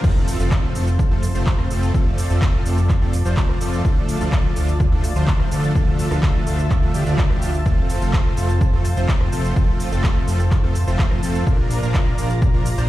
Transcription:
0.04 F1 F3 A3 C4 F4 A4 C5 A5, kick, crash, impact, cabasa
0.28 open hi-hat, cabasa
0.40 F1 F3 A3 C4 F4 A4, cabasa
0.51 kick, clap, cabasa
0.75 F1 F3 A3 C4 F4 A4, open hi-hat, cabasa
0.87 cabasa
0.99 kick, cabasa
1.11 F1 F3 A3 C4 F4 A4
1.23 open hi-hat, cabasa
1.35 F1 F3 A3 C4 F4 C5, cabasa
1.47 kick, clap, cabasa
1.59 F1 F3 A3 C4 F4 C5, cross-stick
1.71 F1 F3 A3 C4 F4 A4, open hi-hat, cabasa
1.83 cabasa
1.94 F1 F3 A3 C4 F4 A4 D5, kick, cabasa
2.18 open hi-hat, cabasa
2.30 F1 F3 A3 C4 F4 A4, cabasa
2.42 kick, clap, cabasa
2.66 F1 F3 A3 C4 F4 A4, open hi-hat, cabasa
2.78 cabasa
2.89 kick, clap, cabasa
3.01 F1 F3 A3 C4 F4 A4
3.13 open hi-hat, cabasa
3.25 F1 F3 A3 C4 F4 C5, cabasa
3.37 kick, clap, cabasa
3.49 F1 F3 A3 C4 F4 C5, cross-stick
3.61 F2 F3 A3 C4 F4 A4, open hi-hat, cabasa
3.73 cabasa
3.85 D2 F3 A3 D4 F4 A4, kick, cabasa
4.09 open hi-hat, cabasa
4.21 D2 F3 A3 D4 F4 A4, cabasa
4.32 kick, clap, cabasa
4.56 D2 F3 A3 D4 F4 A4, open hi-hat, cabasa
4.68 cabasa
4.80 kick, cabasa
4.92 D2 F3 A3 D4 F4 A4
5.04 open hi-hat, cabasa
5.16 D2 F3 A3 D4 F4 C5, cabasa
5.28 kick, clap, cabasa
5.40 D2 F3 A3 D4 F4 C5, cross-stick
5.51 D2 F3 A3 D4 F4 A4, open hi-hat, cabasa
5.64 cabasa
5.75 D2 F3 A3 D4 F4 A4 E5, kick, cabasa
5.99 open hi-hat, cabasa
6.11 D2 F3 A3 D4 F4 A4, cross-stick, cabasa
6.23 kick, clap, cabasa
6.47 D2 F3 A3 D4 F4 A4, open hi-hat, cabasa
6.59 cabasa
6.70 kick, clap, cabasa
6.82 D2 F3 A3 D4 F4 A4
6.94 D2 F3 A3 D4 F4 G4, open hi-hat, cabasa
7.06 D2 F3 A3 D4 F4 D5, cabasa
7.18 kick, clap, cabasa
7.30 D2 F3 A3 D4 F4 G4, cross-stick
7.42 open hi-hat, cabasa
7.54 cabasa
7.66 F1 F3 A3 C4 F4 A4 C5, kick, cabasa
7.90 open hi-hat, cabasa
8.01 F1 F3 A3 C4 F4 A4, cabasa
8.13 kick, clap, cabasa
8.37 F1 F3 A3 C4 F4 A4, open hi-hat, cabasa
8.49 cabasa
8.61 kick, cabasa
8.73 F1 F3 A3 C4 F4 A4
8.85 open hi-hat, cabasa
8.97 F1 F3 A3 C4 F4 C5, cabasa
9.09 kick, clap, cabasa
9.21 F1 F3 A3 C4 F4 C5, cross-stick
9.32 F1 F3 A3 C4 F4 A4, open hi-hat, cabasa
9.45 cabasa
9.56 F1 F3 A3 C4 F4 A4, kick, cabasa
9.80 open hi-hat, cabasa
9.92 F1 F3 A3 C4 F4 A4, cabasa
10.04 kick, clap, cabasa
10.28 F1 F3 A3 C4 F4 A4, open hi-hat, cabasa
10.40 cabasa
10.51 kick, clap, cabasa
10.63 F1 F3 A3 C4 F4 A4
10.75 open hi-hat, cabasa
10.87 F1 F3 A3 C4 F4 C5, cabasa
10.99 kick, clap, cabasa
11.11 F2 F3 A3 C4 F4 C5, cross-stick
11.23 F2 F3 A3 C4 F4 A4, open hi-hat, cabasa
11.35 cabasa
11.47 A#1 F3 A#3 D4 F4 A#4 D5 A#5, kick, cabasa
11.71 open hi-hat, cabasa
11.82 A#1 F3 A#3 D4 F4 A#4, cabasa
11.94 kick, clap, cabasa
12.18 A#1 F3 A#3 D4 F4 A#4, open hi-hat, cabasa
12.30 cabasa
12.42 kick, cabasa
12.54 A#1 F3 A#3 D4 F4 A#4
12.66 open hi-hat, cabasa
12.78 A#1 F3 A#3 D4 F4 C5, cabasa

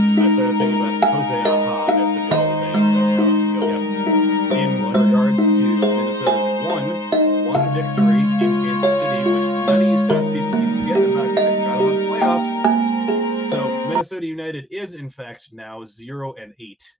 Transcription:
Already playing: G#3 D#4 A#4
0.17 D#4
0.60 A#4
1.02 F5 G#5
1.45 A#4 D#5
1.88 D#4 F5
2.30 D#3 C5 D#5
2.74 G#3
3.19 D#4
3.62 G3 A#4
4.07 D#4
4.50 G3 C5
4.94 G#3 D#4 C5
5.38 D#4
5.82 G#4 C5
6.27 C5 G#5
6.70 C5
7.12 D#4 D#5
7.55 C#3 G#3 F4 C#5 F5
7.98 G#3
8.41 F4
8.83 C#5
9.26 F4
9.68 G#3 C#5
10.10 D#3 G3 D#4 A#4
10.53 A#3
10.95 G4
11.37 D#5
11.80 G4
12.22 A#3 G5
12.64 G#3 A#3 C4 G#5
13.08 G#4
13.52 C5
13.95 A#5

